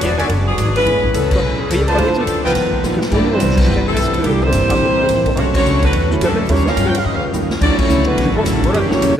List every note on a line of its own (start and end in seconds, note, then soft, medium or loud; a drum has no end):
0.01 0.29 E1 medium
0.01 0.20 E3 medium
0.01 0.20 G#3 medium
0.01 0.18 B3 medium
0.01 0.21 D4 medium
0.01 0.21 F#4 medium
0.01 0.18 F#4 medium
0.01 0.19 G#4 medium
0.01 0.18 D5 medium
0.01 kick soft
0.01 hi-hat pedal medium
0.01 ride medium
0.19 0.29 B3 medium
0.19 0.26 F#4 medium
0.19 0.29 F#4 medium
0.19 0.29 G#4 medium
0.19 0.26 D5 medium
0.19 0.29 D5 medium
0.19 0.26 E5 medium
0.19 0.26 G#5 medium
0.19 ride medium
0.29 0.57 F#1 medium
0.29 0.48 E3 soft
0.29 0.49 G#3 medium
0.29 0.49 D4 medium
0.29 0.49 F#4 medium
0.29 kick soft
0.29 ride medium
0.48 0.74 F#3 medium
0.48 0.74 B3 medium
0.48 0.74 D4 medium
0.48 0.74 G#4 medium
0.58 0.85 G#1 medium
0.58 0.77 E3 medium
0.58 0.77 G#3 medium
0.58 0.77 D4 medium
0.58 0.77 F#4 medium
0.58 kick soft
0.58 hi-hat pedal medium
0.58 ride medium
0.76 1.10 G#3 medium
0.76 1.10 C#4 medium
0.76 1.10 E4 medium
0.76 1.10 B4 loud
0.76 ride soft
0.85 1.13 A1 medium
0.85 1.01 G#3 soft
0.85 1.02 A3 soft
0.85 1.05 A3 soft
0.85 1.02 B3 soft
0.85 1.02 C#4 soft
0.85 1.05 C#4 soft
0.85 1.02 E4 soft
0.85 1.05 G#4 soft
0.85 kick soft
0.85 ride medium
1.03 kick medium
1.13 1.41 C#2 medium
1.13 1.33 E3 medium
1.13 1.32 A3 medium
1.13 1.33 B3 medium
1.13 1.32 C#4 medium
1.13 1.16 G#4 medium
1.13 1.33 G#4 medium
1.13 1.33 A4 medium
1.13 1.33 B4 medium
1.13 kick soft
1.13 hi-hat pedal medium
1.13 ride medium
1.31 1.60 G#3 medium
1.31 1.59 C#4 medium
1.31 1.60 E4 medium
1.31 1.60 B4 medium
1.31 kick medium
1.31 crash medium
1.41 1.69 B1 medium
1.41 1.61 A3 medium
1.41 1.61 C#4 medium
1.41 1.62 G#4 medium
1.41 1.62 B4 medium
1.60 1.70 E3 medium
1.60 1.70 B3 medium
1.60 1.70 C#4 medium
1.60 1.71 G#4 medium
1.70 1.98 C#2 medium
1.70 1.88 E3 medium
1.70 1.89 A3 medium
1.70 1.88 B3 medium
1.70 1.88 C#4 medium
1.70 1.90 C#4 medium
1.70 1.90 G#4 medium
1.70 1.88 A4 medium
1.70 1.90 B4 medium
1.70 kick soft
1.70 hi-hat pedal medium
1.70 ride medium
1.88 2.15 A3 medium
1.88 2.15 D4 medium
1.88 2.25 F4 medium
1.88 2.15 F4 medium
1.88 2.25 C5 medium
1.88 2.15 C5 loud
1.88 2.25 D5 medium
1.88 2.25 A5 medium
1.88 ride soft
1.98 2.26 D2 loud
1.98 2.18 D3 soft
1.98 2.14 F3 medium
1.98 2.14 A3 soft
1.98 2.18 A3 soft
1.98 2.14 C4 soft
1.98 2.18 C4 soft
1.98 2.14 D4 medium
1.98 2.14 E4 medium
1.98 2.18 F4 soft
1.98 kick soft
1.98 ride medium
2.17 2.45 F3 medium
2.17 2.45 C4 medium
2.17 2.45 D4 medium
2.17 2.45 A4 loud
2.26 2.35 F2 medium
2.26 2.45 D3 medium
2.26 2.45 A3 medium
2.26 2.46 C4 medium
2.26 2.46 F4 medium
2.26 kick soft
2.26 hi-hat pedal medium
2.26 ride medium
2.35 2.45 D2 medium
2.44 2.54 C2 medium
2.44 2.97 D#3 medium
2.44 2.97 F3 medium
2.44 2.98 F3 medium
2.44 2.97 B3 medium
2.44 2.98 D#4 medium
2.44 2.52 F4 medium
2.44 2.97 A#4 medium
2.44 2.52 B4 medium
2.44 2.98 B4 medium
2.44 2.52 D#5 medium
2.44 2.52 G5 loud
2.55 2.73 G2 soft
2.55 2.82 G2 medium
2.55 2.74 F3 soft
2.55 2.74 B3 medium
2.55 2.74 D#4 medium
2.55 kick soft
2.55 snare soft
2.55 ride medium
2.73 kick soft
2.82 3.02 G2 medium
2.82 3.10 A#2 medium
2.82 3.02 F3 medium
2.82 2.99 G3 medium
2.82 2.99 A#3 soft
2.82 2.99 B3 soft
2.82 3.02 B3 medium
2.82 2.99 D#4 soft
2.82 3.02 D#4 medium
2.82 2.99 F4 medium
2.82 snare soft
2.82 hi-hat pedal medium
3.01 snare medium
3.10 3.39 G2 medium
3.10 3.30 C3 soft
3.10 3.53 G3 soft
3.10 3.30 G3 soft
3.10 3.53 B3 soft
3.10 3.31 B3 soft
3.10 3.53 C4 soft
3.10 3.53 D4 soft
3.10 3.29 D4 medium
3.10 3.54 E4 medium
3.10 3.31 E4 soft
3.10 3.29 E4 medium
3.10 3.29 D5 medium
3.10 kick medium
3.10 crash medium
3.15 3.29 B3 medium
3.15 3.29 G4 medium
3.31 3.56 E3 medium
3.31 3.56 G3 medium
3.31 3.57 G3 medium
3.31 3.57 B3 medium
3.31 3.56 C4 medium
3.31 3.57 E4 medium
3.31 3.57 C5 medium
3.39 3.67 C2 medium
3.39 3.58 C3 medium
3.39 3.58 G3 medium
3.39 3.58 B3 medium
3.39 3.58 E4 medium
3.39 kick soft
3.39 hi-hat pedal medium
3.39 ride medium
3.57 3.85 E3 medium
3.57 3.86 G3 medium
3.57 3.86 B3 medium
3.57 3.87 C4 medium
3.57 3.87 E4 medium
3.57 3.87 B4 medium
3.57 kick medium
3.57 crash medium
3.67 3.95 G1 medium
3.67 3.86 C3 soft
3.67 3.86 G3 soft
3.67 3.87 B3 medium
3.67 3.87 E4 medium
3.85 4.22 C3 medium
3.85 4.22 E3 medium
3.85 4.23 G3 medium
3.85 4.21 A3 medium
3.85 4.23 C4 medium
3.85 4.23 E4 medium
3.85 4.23 A4 loud
3.96 4.23 B1 medium
3.96 4.14 C3 soft
3.96 4.14 G3 medium
3.96 4.15 B3 medium
3.96 4.15 E4 medium
3.96 kick soft
3.96 hi-hat pedal medium
3.96 ride medium
4.14 ride soft
4.23 4.51 C2 medium
4.23 4.40 A#2 medium
4.23 4.42 C3 soft
4.23 4.41 E3 medium
4.23 4.42 E3 medium
4.23 4.39 G3 soft
4.23 4.40 G3 medium
4.23 4.39 A3 soft
4.23 4.42 A#3 soft
4.23 4.40 A#3 soft
4.23 4.41 A#3 medium
4.23 4.40 D4 soft
4.23 4.41 D4 medium
4.23 4.40 E4 soft
4.23 4.42 E4 soft
4.23 4.41 G4 medium
4.23 4.43 A4 soft
4.23 kick soft
4.23 ride medium
4.41 5.26 E3 medium
4.41 5.26 G3 medium
4.41 5.27 A#3 medium
4.41 5.26 C4 medium
4.41 5.27 E4 medium
4.41 5.27 G4 medium
4.41 5.27 C5 loud
4.51 4.68 G1 medium
4.51 4.70 C3 medium
4.51 4.70 A#3 medium
4.51 4.70 E4 medium
4.51 4.70 A4 medium
4.51 kick soft
4.51 snare soft
4.51 hi-hat pedal medium
4.51 ride medium
4.69 muted upright bass stroke soft
4.69 kick medium
4.69 ride medium
4.79 5.07 A#1 medium
4.79 4.98 C3 medium
4.79 4.98 A#3 medium
4.79 4.99 E4 medium
4.79 4.99 A4 medium
4.79 kick soft
5.08 5.36 A1 medium
5.08 5.27 C3 medium
5.08 5.27 A#3 medium
5.08 5.27 E4 medium
5.08 5.27 A4 medium
5.08 kick soft
5.08 hi-hat pedal soft
5.08 ride medium
5.26 kick medium
5.26 ride soft
5.36 5.63 B1 medium
5.36 5.55 B2 soft
5.36 5.53 F#3 medium
5.36 5.52 A3 medium
5.36 5.55 A3 soft
5.36 5.54 A3 medium
5.36 5.53 C#4 medium
5.36 5.55 D4 soft
5.36 5.54 D4 medium
5.36 5.56 E4 soft
5.36 5.54 F#4 medium
5.36 5.53 C#5 medium
5.36 kick soft
5.36 ride medium
5.54 5.80 F#3 medium
5.54 5.80 A3 medium
5.54 5.82 A3 medium
5.54 5.80 C#4 medium
5.54 5.82 D4 medium
5.54 5.82 F#4 loud
5.54 5.81 C#5 loud
5.54 kick medium
5.54 crash medium
5.64 5.91 C#2 loud
5.64 5.83 B2 medium
5.64 5.83 A3 medium
5.64 5.83 D4 medium
5.64 5.84 E4 medium
5.64 hi-hat pedal soft
5.82 6.08 D3 medium
5.82 6.08 F#3 medium
5.82 6.09 A3 medium
5.82 6.08 B3 medium
5.82 6.10 D4 medium
5.82 6.10 F#4 medium
5.82 6.10 B4 medium
5.82 kick medium
5.82 ride soft
5.93 6.20 E2 medium
5.93 6.11 B2 soft
5.93 6.12 A3 medium
5.93 6.12 D4 medium
5.93 6.12 E4 medium
5.93 kick soft
5.93 ride medium
6.10 6.20 D3 medium
6.10 6.20 F#3 medium
6.10 6.20 A3 medium
6.10 6.20 C#4 medium
6.10 6.20 E4 medium
6.20 6.48 F#2 medium
6.20 6.40 B2 medium
6.20 6.47 D3 medium
6.20 6.47 F#3 medium
6.20 6.49 F#3 medium
6.20 6.47 A3 medium
6.20 6.40 A3 medium
6.20 6.48 C#4 medium
6.20 6.40 D4 medium
6.20 6.48 D4 medium
6.20 6.40 E4 soft
6.20 6.49 A4 medium
6.20 kick soft
6.20 hi-hat pedal soft
6.20 ride medium
6.49 6.76 D#2 medium
6.49 6.64 D#3 medium
6.49 6.67 D#3 soft
6.49 6.65 G3 soft
6.49 6.68 G3 soft
6.49 6.67 G3 medium
6.49 6.65 A#3 soft
6.49 6.66 A#3 medium
6.49 6.67 A#3 medium
6.49 6.65 C#4 soft
6.49 6.68 C#4 soft
6.49 6.66 C#4 medium
6.49 6.65 F4 medium
6.49 6.68 F4 soft
6.49 6.67 F4 medium
6.49 6.67 G4 medium
6.49 6.67 C#5 loud
6.49 kick soft
6.49 ride medium
6.66 6.86 A#3 medium
6.66 6.86 C#4 medium
6.66 6.87 C#4 medium
6.66 6.86 F4 medium
6.66 6.87 G4 medium
6.66 6.86 A#4 medium
6.66 6.87 F5 loud
6.66 snare soft
6.77 7.04 G2 medium
6.77 6.95 D#3 medium
6.77 6.96 G3 medium
6.77 6.96 C#4 medium
6.77 6.96 F4 medium
6.77 kick soft
6.77 hi-hat pedal medium
6.77 ride medium
6.88 6.97 G5 medium
6.95 7.04 F5 medium
6.95 ride medium
7.04 7.14 F2 medium
7.04 7.23 D#3 soft
7.04 7.24 G3 medium
7.04 7.24 C#4 soft
7.04 7.24 F4 soft
7.04 7.13 D#5 medium
7.04 kick soft
7.14 7.23 D#2 medium
7.14 7.24 F5 medium
7.23 7.32 C#2 medium
7.33 7.49 D#2 medium
7.33 7.49 D#3 medium
7.33 7.52 D#3 medium
7.33 7.49 G3 soft
7.33 7.52 G3 medium
7.33 7.49 A#3 soft
7.33 7.49 C#4 medium
7.33 7.52 C#4 medium
7.33 7.49 F4 medium
7.33 7.52 F4 medium
7.33 hi-hat pedal medium
7.49 muted upright bass stroke soft
7.49 snare medium
7.60 7.77 D2 medium
7.60 7.79 D3 soft
7.60 7.76 F#3 medium
7.60 7.80 F#3 soft
7.60 7.77 A3 medium
7.60 7.78 A3 medium
7.60 7.80 C#4 soft
7.60 7.77 D4 medium
7.60 7.78 E4 medium
7.60 7.80 E4 soft
7.60 7.78 F#4 medium
7.60 7.78 D5 loud
7.60 kick medium
7.60 crash medium
7.77 8.03 F#3 medium
7.77 8.06 A3 medium
7.77 8.06 A3 loud
7.77 8.06 C#4 medium
7.77 8.06 E4 loud
7.77 8.06 F#4 medium
7.77 8.07 C#5 loud
7.77 muted upright bass stroke soft
7.77 kick medium
7.77 crash medium
7.88 8.16 C#2 medium
7.88 8.31 D3 medium
7.88 8.08 D3 medium
7.88 8.31 F#3 medium
7.88 8.08 F#3 medium
7.88 8.31 A3 medium
7.88 8.31 C#4 medium
7.88 8.09 C#4 medium
7.88 8.31 E4 medium
7.88 8.09 E4 medium
7.88 hi-hat pedal medium
8.04 8.31 C#3 medium
8.04 8.31 F#3 medium
8.04 8.35 A3 medium
8.04 8.34 B3 medium
8.04 8.35 E4 medium
8.04 8.35 F#4 medium
8.04 8.35 B4 medium
8.16 8.25 B1 medium
8.16 8.35 D3 soft
8.16 8.36 F#3 soft
8.16 8.36 C#4 medium
8.16 8.36 E4 medium
8.16 kick soft
8.16 ride medium
8.25 8.35 A1 medium
8.32 8.44 F#1 medium
8.32 8.71 C#3 loud
8.32 8.72 F#3 medium
8.32 8.72 A3 medium
8.36 8.74 F#3 medium
8.36 8.72 C#4 medium
8.36 8.75 E4 medium
8.36 8.74 A4 medium
8.45 8.72 A1 medium
8.45 8.63 D3 medium
8.45 8.64 F#3 medium
8.45 8.64 C#4 medium
8.45 8.64 E4 medium
8.45 kick soft
8.45 snare soft
8.45 hi-hat pedal medium
8.45 ride medium
8.63 kick medium
8.63 ride soft
8.71 8.89 F#1 medium
8.71 8.89 C#3 medium
8.71 8.87 E3 medium
8.71 8.89 E3 medium
8.71 8.91 F#3 soft
8.71 8.89 G3 medium
8.71 8.92 A#3 soft
8.71 8.90 A#3 medium
8.71 8.89 C#4 medium
8.71 8.92 E4 soft
8.71 8.89 G4 medium
8.71 8.92 G4 soft
8.71 kick soft
8.71 ride medium
8.88 9.17 E3 loud
8.88 9.00 E3 medium
8.88 9.00 G3 medium
8.88 9.17 A#3 loud
8.88 9.00 A#3 medium
8.88 9.17 A#3 loud
8.88 9.17 C#4 medium
8.88 9.00 C#4 medium
8.88 9.17 E4 loud
8.88 9.01 F#4 medium
8.88 9.17 G4 loud
8.88 9.17 C#5 loud
8.88 muted upright bass stroke soft
8.88 snare medium
9.01 9.17 E1 medium
9.01 9.17 F#3 medium
9.01 9.17 A#3 medium
9.01 9.17 E4 medium
9.01 9.17 G4 medium
9.01 kick soft
9.01 hi-hat pedal medium
9.01 ride medium